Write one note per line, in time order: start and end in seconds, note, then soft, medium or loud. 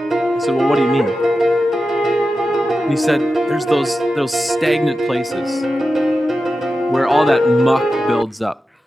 0.10 0.36 A#3 medium
0.10 0.56 F4 medium
0.10 0.37 F4 medium
0.43 0.56 A#3 medium
0.43 0.56 F4 medium
0.59 0.72 A#3 medium
0.59 0.72 F4 medium
0.59 1.03 G#4 medium
0.75 1.01 A#3 medium
0.75 1.02 F4 medium
1.01 1.09 C#5 medium
1.07 1.20 A#3 medium
1.07 1.21 F4 medium
1.07 1.39 A#4 medium
1.23 1.37 A#3 medium
1.23 1.37 F4 medium
1.40 1.66 A#3 medium
1.40 1.67 F4 medium
1.40 1.75 A#4 medium
1.72 1.85 A#3 medium
1.72 1.86 F4 medium
1.72 2.38 G#4 medium
1.89 2.02 A#3 medium
1.89 2.02 F4 medium
2.04 2.31 A#3 medium
2.04 2.31 F4 medium
2.37 2.50 A#3 medium
2.37 2.51 F4 medium
2.37 2.72 G#4 medium
2.53 2.67 A#3 medium
2.53 2.67 F4 medium
2.69 2.96 A#3 medium
2.69 3.37 D#4 medium
2.69 2.96 F4 medium
3.03 3.16 A#3 medium
3.03 3.16 F4 medium
3.19 3.32 A#3 medium
3.19 3.33 F4 medium
3.35 3.61 A#3 medium
3.35 3.62 F4 medium
3.35 4.01 F4 medium
3.67 3.81 A#3 medium
3.67 3.81 F4 medium
3.84 3.97 A#3 medium
3.84 3.98 F4 medium
4.00 4.26 A#3 medium
4.00 4.27 F4 medium
4.32 4.46 A#3 medium
4.32 4.46 F4 medium
4.48 4.62 A#3 medium
4.48 4.63 F4 medium
4.65 4.92 A#3 medium
4.65 4.92 F4 loud
4.98 5.12 A#3 medium
4.98 5.12 F4 medium
5.14 5.28 A#3 medium
5.14 5.28 F4 medium
5.31 5.57 F3 medium
5.31 5.58 C4 medium
5.31 5.83 C#4 medium
5.63 5.76 F3 medium
5.63 5.77 C4 medium
5.79 5.93 F3 medium
5.79 5.93 C4 medium
5.79 6.32 D#4 medium
5.95 6.22 F3 medium
5.95 6.23 C4 medium
6.29 6.42 F3 medium
6.29 6.42 C4 medium
6.29 6.62 F4 medium
6.45 6.58 F3 medium
6.45 6.59 C4 medium
6.61 6.88 F3 medium
6.61 6.88 C4 medium
6.61 7.13 F4 medium
6.94 7.07 F3 medium
6.94 7.08 C4 medium
7.10 7.24 F3 medium
7.10 7.24 C4 medium
7.10 7.30 G#4 loud
7.26 7.53 F3 medium
7.26 7.53 C4 medium
7.26 7.77 A#4 medium
7.59 7.72 F3 medium
7.59 7.73 C4 medium
7.76 7.89 F3 medium
7.76 7.90 C4 medium
7.76 7.92 G#4 medium
7.92 8.18 G#3 medium
7.92 8.19 D#4 medium
7.92 8.22 G#4 medium